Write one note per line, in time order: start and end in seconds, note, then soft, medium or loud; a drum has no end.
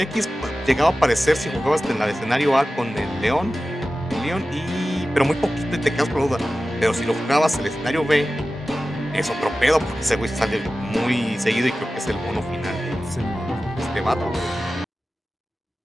0.00 0.19 G1 medium
0.00 0.38 A#3 medium
0.12 0.39 G2 medium
0.12 0.39 D3 medium
0.12 0.41 G3 medium
0.12 0.39 G3 loud
0.12 0.40 A#3 medium
0.12 0.40 D4 medium
0.12 0.43 G4 medium
0.12 crash soft
0.41 0.64 C2 medium
0.41 0.67 C3 medium
0.41 0.68 C3 medium
0.41 0.68 D#3 medium
0.41 0.68 G3 medium
0.41 0.69 G3 medium
0.41 0.68 C4 loud
0.41 0.70 C4 medium
0.41 0.70 G4 loud
0.68 1.38 C2 medium
0.68 1.24 C3 medium
0.68 0.96 C3 medium
0.68 1.25 D#3 medium
0.68 1.13 G3 medium
0.68 0.96 G3 medium
0.68 1.12 C4 medium
0.68 0.97 C4 medium
0.68 1.11 G4 medium
0.68 kick medium
0.68 crash soft
0.98 1.23 C3 medium
0.98 1.23 G3 medium
1.11 1.27 G3 medium
1.11 1.27 C4 medium
1.11 1.28 G4 medium
1.25 1.68 C3 medium
1.25 1.52 C3 medium
1.25 1.52 D#3 medium
1.25 1.52 G3 medium
1.25 1.42 G3 medium
1.25 1.40 C4 medium
1.25 1.39 G4 medium
1.25 crash medium
1.39 1.54 G3 medium
1.39 1.55 C4 medium
1.39 1.56 G4 medium
1.53 2.46 G2 loud
1.53 1.80 C3 medium
1.53 1.68 D#3 medium
1.53 1.68 G3 medium
1.53 1.81 G3 medium
1.53 1.68 C4 medium
1.53 1.86 G4 medium
1.53 1.67 G4 medium
1.53 kick medium
1.69 muted steel-string acoustic guitar stroke medium
1.83 2.08 C3 medium
1.83 2.09 G3 medium
1.83 1.97 A#4 medium
1.83 snare loud
1.83 crash medium
1.97 2.11 G3 medium
1.97 2.12 C4 medium
1.97 2.13 G4 medium
1.97 2.15 G4 medium
2.11 2.37 C3 medium
2.11 2.26 D#3 medium
2.11 2.37 G3 medium
2.11 2.26 G3 medium
2.11 2.26 C4 medium
2.11 2.28 F4 medium
2.11 2.26 G4 medium
2.27 2.40 C4 medium
2.27 muted steel-string acoustic guitar stroke medium
2.40 2.95 C3 medium
2.40 2.66 C3 loud
2.40 2.66 D#3 medium
2.40 2.67 G3 medium
2.40 2.68 G3 loud
2.40 4.07 C4 medium
2.40 2.67 C4 medium
2.40 2.69 C4 medium
2.40 2.69 G4 medium
2.40 crash medium
2.67 2.93 C3 medium
2.67 2.95 D#3 medium
2.67 2.94 G3 medium
2.67 2.95 G3 medium
2.67 2.96 C4 medium
2.67 2.96 G4 medium
2.96 3.23 F2 medium
2.96 3.66 F2 loud
2.96 3.23 C3 medium
2.96 3.52 F3 medium
2.96 3.24 F3 medium
2.96 3.41 G3 medium
2.96 3.40 C4 loud
2.96 3.39 F4 loud
2.96 kick loud
2.96 crash medium
3.24 3.50 F2 medium
3.24 3.50 C3 medium
3.24 kick medium
3.39 3.53 G3 medium
3.39 3.53 C4 medium
3.39 3.55 F4 medium
3.52 3.79 F2 medium
3.52 3.79 C3 medium
3.52 3.81 F3 medium
3.52 3.69 G3 medium
3.52 3.68 C4 medium
3.52 3.67 F4 medium
3.52 crash soft
3.68 3.81 G3 medium
3.68 3.82 C4 medium
3.68 3.84 F4 medium
3.82 4.08 F2 medium
3.82 4.74 F2 medium
3.82 4.08 C3 medium
3.82 4.25 F3 medium
3.82 3.95 G3 medium
3.82 3.95 C4 medium
3.82 3.94 F4 medium
3.82 kick medium
3.96 muted steel-string acoustic guitar stroke medium
4.10 4.37 F2 medium
4.10 4.37 C3 medium
4.10 snare loud
4.10 crash medium
4.24 4.38 G3 medium
4.24 4.39 C4 medium
4.24 4.40 F4 medium
4.38 4.65 F2 medium
4.38 4.65 C3 medium
4.38 4.65 F3 medium
4.38 4.52 G3 medium
4.38 4.52 C4 medium
4.38 4.52 F4 medium
4.53 muted steel-string acoustic guitar stroke medium
4.66 4.94 F2 medium
4.66 4.94 C3 medium
4.66 4.93 F3 medium
4.66 4.94 F3 loud
4.66 4.94 G3 medium
4.66 4.95 C4 medium
4.66 5.87 D4 loud
4.66 4.96 F4 medium
4.66 crash soft
4.94 5.21 F2 medium
4.94 5.19 F2 medium
4.94 5.21 C3 medium
4.94 5.22 F3 medium
4.94 5.23 G3 medium
4.94 5.23 C4 medium
4.94 5.23 F4 medium
5.23 5.93 A#1 medium
5.23 5.50 A#2 medium
5.23 5.79 A#2 medium
5.23 5.80 D3 medium
5.23 5.51 F3 medium
5.23 5.69 A#3 medium
5.23 5.51 A#3 loud
5.23 5.67 D4 loud
5.23 5.65 F4 loud
5.23 kick loud
5.23 crash medium
5.53 5.79 A#2 medium
5.53 5.79 F3 medium
5.66 5.82 A#3 medium
5.66 5.82 D4 medium
5.66 5.82 F4 medium
5.80 6.07 A#2 medium
5.80 6.24 A#2 medium
5.80 6.08 D3 medium
5.80 6.07 F3 medium
5.80 5.96 A#3 medium
5.80 5.95 D4 medium
5.80 5.93 F4 loud
5.80 crash medium
5.85 6.11 C4 medium
5.95 6.09 A#3 medium
5.95 6.10 D4 medium
5.95 6.11 F4 medium
6.09 7.02 F2 loud
6.09 6.36 A#2 medium
6.09 6.24 D3 medium
6.09 6.36 F3 medium
6.09 6.24 A#3 medium
6.09 6.39 A#3 medium
6.09 6.24 D4 medium
6.09 6.23 F4 medium
6.09 kick medium
6.25 muted steel-string acoustic guitar stroke soft
6.38 6.64 A#2 medium
6.38 6.64 F3 medium
6.38 snare loud
6.38 crash medium
6.42 7.51 A#3 loud
6.52 6.67 A#3 medium
6.52 6.67 D4 medium
6.52 6.68 F4 medium
6.67 6.93 A#2 medium
6.67 6.81 D3 medium
6.67 6.93 F3 medium
6.67 6.81 A#3 medium
6.67 6.81 D4 medium
6.67 6.81 F4 medium
6.82 muted steel-string acoustic guitar stroke soft
6.95 7.50 A#2 medium
6.95 7.22 A#2 medium
6.95 7.22 D3 medium
6.95 7.22 F3 medium
6.95 7.23 A#3 loud
6.95 7.24 D4 loud
6.95 7.25 F4 medium
6.95 crash medium
7.12 snare soft
7.23 7.50 A#2 medium
7.23 7.50 D3 medium
7.23 7.50 F3 medium
7.23 7.51 A#3 medium
7.23 7.51 D4 medium
7.23 7.52 F4 medium
7.52 8.22 G1 medium
7.52 7.79 G2 medium
7.52 8.08 G2 medium
7.52 7.79 D3 medium
7.52 8.08 D3 medium
7.52 7.79 G3 medium
7.52 7.97 G3 medium
7.52 7.96 A#3 medium
7.52 7.95 D4 medium
7.52 7.95 G4 loud
7.52 kick loud
7.52 crash medium
7.81 8.07 G2 medium
7.81 8.07 D3 medium
7.95 8.10 G3 medium
7.95 8.10 A#3 medium
7.95 8.10 D4 medium
7.95 8.11 G4 medium
8.09 8.52 G2 medium
8.09 8.35 G2 medium
8.09 8.35 D3 medium
8.09 8.52 D3 medium
8.09 8.26 G3 medium
8.09 8.24 A#3 medium
8.09 8.24 D4 loud
8.09 8.24 G4 loud
8.09 crash medium
8.24 8.37 G3 medium
8.24 8.37 A#3 medium
8.24 8.38 D4 medium
8.24 8.39 G4 medium
8.37 9.30 G1 medium
8.37 8.63 G2 medium
8.37 8.63 D3 medium
8.37 8.53 G3 medium
8.37 8.52 A#3 medium
8.37 8.52 D4 medium
8.37 8.52 G4 medium
8.37 kick medium
8.53 muted steel-string acoustic guitar stroke soft
8.66 8.92 G2 medium
8.66 8.92 D3 medium
8.66 8.80 A#3 medium
8.66 snare loud
8.66 crash medium
8.80 8.93 G3 medium
8.80 8.94 A#3 medium
8.80 9.00 C4 medium
8.80 8.94 D4 medium
8.80 8.96 G4 medium
8.94 9.20 G2 medium
8.94 9.20 D3 medium
8.94 9.09 G3 medium
8.94 9.08 A#3 medium
8.94 9.08 D4 medium
8.94 9.08 G4 medium
8.99 9.10 D4 medium
9.09 9.71 F4 loud
9.09 muted steel-string acoustic guitar stroke soft
9.22 9.49 G2 medium
9.22 9.50 G2 medium
9.22 9.50 D3 medium
9.22 9.51 G3 medium
9.22 9.50 G3 loud
9.22 9.50 A#3 loud
9.22 9.50 D4 medium
9.22 9.52 G4 medium
9.22 crash medium
9.39 snare soft
9.51 9.74 C2 medium
9.51 9.78 C3 loud
9.51 9.78 C3 medium
9.51 9.79 D#3 loud
9.51 9.80 G3 medium
9.51 9.78 G3 medium
9.51 9.78 C4 medium
9.51 9.81 C4 loud
9.51 9.81 G4 loud
9.70 9.83 C4 medium
9.79 10.49 C2 medium
9.79 10.34 C3 medium
9.79 10.06 C3 medium
9.79 10.35 D#3 loud
9.79 10.07 G3 medium
9.79 10.24 G3 medium
9.79 10.11 A#3 medium
9.79 10.07 C4 medium
9.79 10.23 C4 loud
9.79 10.21 G4 medium
9.79 kick loud
9.79 crash medium
10.08 10.34 C3 medium
10.08 10.34 G3 medium
10.08 11.19 G3 loud
10.22 10.37 G3 medium
10.22 10.37 C4 medium
10.22 10.38 G4 medium
10.35 10.79 C3 loud
10.35 10.62 C3 medium
10.35 10.63 D#3 loud
10.35 10.62 G3 medium
10.35 10.52 G3 loud
10.35 10.50 C4 loud
10.35 10.49 G4 loud
10.35 crash medium
10.49 10.64 G3 medium
10.49 10.65 C4 medium
10.49 10.66 G4 medium
10.64 11.57 G2 loud
10.64 10.90 C3 medium
10.64 10.79 D#3 medium
10.64 10.78 G3 medium
10.64 10.91 G3 medium
10.64 10.79 C4 medium
10.64 10.78 G4 medium
10.64 kick medium
10.79 muted steel-string acoustic guitar stroke medium
10.92 11.18 C3 medium
10.92 11.19 G3 medium
10.92 snare loud
10.92 crash medium
11.07 11.21 G3 medium
11.07 11.22 C4 medium
11.07 11.22 G4 medium
11.21 11.47 C3 medium
11.21 11.35 D#3 medium
11.21 11.47 G3 medium
11.21 11.35 G3 medium
11.21 11.35 C4 medium
11.21 11.34 G4 medium
11.35 muted steel-string acoustic guitar stroke medium
11.49 12.05 C3 medium
11.49 11.77 C3 medium
11.49 11.76 D#3 loud
11.49 11.77 G3 loud
11.49 11.77 G3 medium
11.49 11.77 C4 loud
11.49 11.79 C4 medium
11.49 11.81 C4 medium
11.49 11.79 G4 loud
11.49 crash medium
11.66 snare soft
11.78 12.04 C3 medium
11.78 12.05 D#3 medium
11.78 12.05 G3 medium
11.78 12.04 G3 medium
11.78 12.08 C4 medium
11.78 11.96 F4 medium
11.78 12.06 G4 medium
11.94 12.21 G4 medium
12.06 12.33 F2 medium
12.06 12.76 F2 loud
12.06 12.33 C3 medium
12.06 12.61 F3 medium
12.06 12.33 F3 loud
12.06 12.50 G3 medium
12.06 12.49 C4 loud
12.06 12.47 F4 loud
12.06 kick loud
12.06 crash medium
12.22 12.35 A#4 medium
12.34 12.60 F2 medium
12.34 12.60 C3 medium
12.34 12.91 F4 loud
12.34 kick medium
12.48 12.62 G3 medium
12.48 12.63 C4 medium
12.48 12.64 F4 medium
12.62 12.89 F2 medium
12.62 12.89 C3 medium
12.62 12.90 F3 loud
12.62 12.79 G3 medium
12.62 12.77 C4 loud
12.62 12.76 F4 medium
12.62 crash medium
12.77 12.91 G3 medium
12.77 12.92 C4 medium
12.77 12.93 F4 medium
12.91 13.17 F2 medium
12.91 13.61 F2 medium
12.91 13.17 C3 medium
12.91 13.34 F3 medium
12.91 13.06 G3 medium
12.91 13.05 C4 medium
12.91 13.05 F4 medium
12.91 kick medium
13.06 muted steel-string acoustic guitar stroke medium
13.19 13.45 F2 medium
13.19 13.46 C3 medium
13.19 13.36 G4 medium
13.19 kick medium
13.34 13.47 G3 medium
13.34 13.48 C4 medium
13.34 13.48 F4 medium
13.34 13.51 F4 medium
13.47 13.74 F2 medium
13.47 13.74 C3 medium
13.47 13.75 F3 medium
13.47 13.62 G3 medium
13.47 13.62 C4 medium
13.47 13.61 F4 medium
13.47 13.62 G4 loud
13.47 mid tom medium
13.63 13.77 G4 medium
13.63 muted steel-string acoustic guitar stroke medium
13.63 kick medium
13.76 14.02 D#2 medium
13.76 14.03 F2 medium
13.76 14.03 C3 medium
13.76 14.04 F3 medium
13.76 14.04 F3 loud
13.76 14.04 G3 loud
13.76 14.06 C4 medium
13.76 13.95 F4 medium
13.76 14.06 F4 loud
13.76 snare medium
13.93 14.05 G4 medium
14.04 14.30 F2 medium
14.04 14.30 C3 medium
14.04 14.32 F3 medium
14.04 14.32 G3 medium
14.04 14.33 C4 medium
14.04 14.33 F4 medium
14.04 14.33 C5 loud
14.04 floor tom medium
14.20 floor tom medium
14.32 14.84 F2 medium
14.32 14.84 F2 loud
14.32 14.59 C3 medium
14.32 14.48 F3 medium
14.32 14.47 A#3 medium
14.32 14.46 C4 loud
14.32 14.73 F4 loud
14.32 kick loud
14.32 crash loud
14.46 14.61 F3 medium
14.46 14.61 A#3 medium
14.46 14.62 C4 medium
14.61 14.84 C3 medium
14.61 14.84 F3 medium
14.61 14.84 A#3 medium
14.61 14.84 C4 medium
14.76 14.84 D4 loud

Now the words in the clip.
X llegaba a aparecer si jugabas en la de escenario A con el León, el León, y pero muy poquito y te quedas con la duda. Pero si lo jugabas el escenario B, es otro pedo, porque ese güey se sale muy seguido y creo que es el mono final de, de este vato.